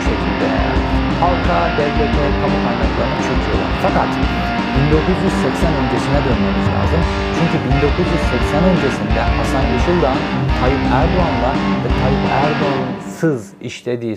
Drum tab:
CC |x-x-x-x-|x-x-x-x-|x-x-x-x-|x-x-x-x-|
HH |--------|--------|--------|--------|
SD |o-o-o-o-|o-o-o-o-|o-o-o-o-|o-o-o-o-|
T2 |--------|--------|--------|--------|
FT |--------|--------|--------|--------|
BD |o--ooo-o|o--ooo--|o--ooo--|o--ooo--|

CC |x-x-----|x-------|--------|--------|
HH |--------|--o-o-o-|o-o-o-o-|o-o-o-o-|
SD |o-o-o---|--o---o-|--o---o-|--o---o-|
T2 |------o-|--------|--------|--------|
FT |-------o|--------|--------|--------|
BD |o--oo---|o---oo-o|o---oo-o|o---oo-o|

CC |--------|--------|
HH |o-o-o---|--------|
SD |--o---oo|o-------|
T2 |--------|--------|
FT |--------|--------|
BD |o---o---|--------|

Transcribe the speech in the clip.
şekilde. Halka, devlete, kamu kaynaklarına çöküyorlar. Fakat 1980 öncesine dönmemiz lazım. Çünkü 1980 öncesinde Hasan Yeşildağ'ın Tayyip Erdoğan'la ve Tayyip Erdoğan'sız işlediği